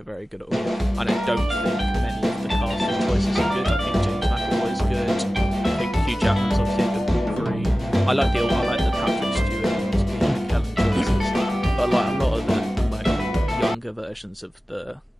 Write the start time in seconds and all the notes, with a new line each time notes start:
0.51 snare
0.66 snare
0.80 G3, kick, snare, closed hi-hat
0.95 closed hi-hat
1.08 G3 B3 F4 A#4, snare, closed hi-hat
1.23 closed hi-hat
1.37 D3 D5, kick, closed hi-hat
1.50 F5, snare, closed hi-hat
1.65 G3 B3 F4, snare, closed hi-hat
1.79 G5, kick, closed hi-hat
1.94 C3, kick, closed hi-hat
2.09 closed hi-hat
2.22 E3 A#3 C4 E4, snare, closed hi-hat
2.37 C4 E4, closed hi-hat
2.50 G2 A5, kick, closed hi-hat
2.61 G5
2.66 snare, closed hi-hat
2.70 A5
2.80 E3 A#3 C4 E4 A5, snare
2.89 G5, snare
2.94 C4 E4
3.00 snare
3.08 G1 G3, kick, snare, crash
3.23 snare, closed hi-hat
3.36 D2 G3 B3 F4 A#4, snare, closed hi-hat
3.50 B3 F4 D5, muted upright bass stroke, closed hi-hat
3.65 E2 D3 F5, kick, closed hi-hat
3.79 D5, muted upright bass stroke, snare, closed hi-hat
3.94 G2 G3 B3 F4, kick, snare, closed hi-hat
4.07 B3 F4, muted upright bass stroke, closed hi-hat
4.22 C2 C3 G5, kick, closed hi-hat
4.37 G5, snare, closed hi-hat
4.50 E2 E3 A#3 C4 E4, snare, closed hi-hat
4.64 G2 C4 E4, closed hi-hat
4.79 G2 A2, kick, closed hi-hat
4.94 snare, closed hi-hat
5.07 C3 E3 A#3 C4 E4, snare, closed hi-hat
5.22 A2 C4 E4, closed hi-hat
5.36 G1 G3 G5, kick, snare, closed hi-hat
5.51 muted upright bass stroke, snare, closed hi-hat
5.65 D2 G3 B3 F4 E5, snare, closed hi-hat
5.78 B3 F4 B4, muted upright bass stroke, closed hi-hat
5.93 E2 D3 A4, kick, closed hi-hat
6.07 B4, muted upright bass stroke, closed hi-hat
6.22 G2 G3 B3 F4 A4, kick, snare, closed hi-hat
6.36 E4, muted upright bass stroke, closed hi-hat
6.50 G1 G3 D4, kick, closed hi-hat
6.65 muted upright bass stroke, snare, closed hi-hat
6.79 B1 G3 B3 F4, snare, closed hi-hat
6.93 D2 B3 F4, closed hi-hat
7.08 E2 E3, kick, snare
7.27 high tom
7.36 G2 D3, mid tom
7.46 mid tom
7.51 E2
7.65 C2 C3, kick, snare, closed hi-hat
7.79 muted upright bass stroke, snare, closed hi-hat
7.92 G2 E3 A#3 C4 E4, snare, closed hi-hat
8.07 C4 E4, closed hi-hat
8.21 G2 A2 G5, kick, closed hi-hat
8.35 D5, muted upright bass stroke, snare, closed hi-hat
8.49 C3 E3 A#3 C4 E4 G5, kick, snare, closed hi-hat
8.63 C4 E4 D5, muted upright bass stroke, closed hi-hat
8.78 C2 C3 G5, kick, closed hi-hat
8.93 D5, snare, closed hi-hat
9.06 E2 E3 A#3 C4 E4 G5, snare, closed hi-hat
9.20 G2 C4 E4 D5, closed hi-hat
9.35 G2 A2 C5, kick, closed hi-hat
9.49 muted upright bass stroke, closed hi-hat
9.63 C3 E3 A#3 C4 E4, snare, closed hi-hat
9.77 A2 C4 E4, snare, closed hi-hat
9.92 G1 G3, kick, snare, closed hi-hat
10.07 snare, closed hi-hat
10.20 D2 G3 B3 F4, snare, closed hi-hat
10.34 B3 F4, closed hi-hat
10.49 E2 D3, kick, closed hi-hat
10.63 muted upright bass stroke, closed hi-hat
10.77 G2 G3 B3 F4 E5, kick, snare, closed hi-hat
10.91 B3 F4 B4, snare, closed hi-hat
11.06 G1 G3, kick, snare, closed hi-hat
11.20 A4, muted upright bass stroke, snare, closed hi-hat
11.34 B1 G3 B3 F4 A4, snare, closed hi-hat
11.48 D2 G4, closed hi-hat
11.63 E2 D3 G4, kick, closed hi-hat
11.77 muted upright bass stroke, closed hi-hat
11.91 G2 G3 B3 F4 G4, snare, closed hi-hat
12.06 E2 B3 F4, closed hi-hat
12.20 D2 D3, kick, snare, closed hi-hat
12.35 snare, closed hi-hat
12.48 A2 D3 A3 C4 F#4, snare, closed hi-hat
12.62 C4 F#4, muted upright bass stroke, closed hi-hat
12.77 A2 B2, kick, closed hi-hat
12.92 muted upright bass stroke, closed hi-hat
13.05 D3 A3 C4 F#4 E5, kick, snare, closed hi-hat
13.20 C4 F#4 B4, muted upright bass stroke, snare, closed hi-hat
13.34 D2 D3, kick, closed hi-hat
13.48 A4, muted upright bass stroke, snare, closed hi-hat
13.62 F#2 D3 A3 C4 F#4 A4, snare, closed hi-hat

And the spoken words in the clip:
are very good at all. Yeah. And I don't think many of the casting choices are good. I think James McAvoy is good. I think Hugh Jackman's obviously a good Wolverine. I like the I like the Patrick Stewart and Ian McKellen choices, but like a lot of the like younger versions of the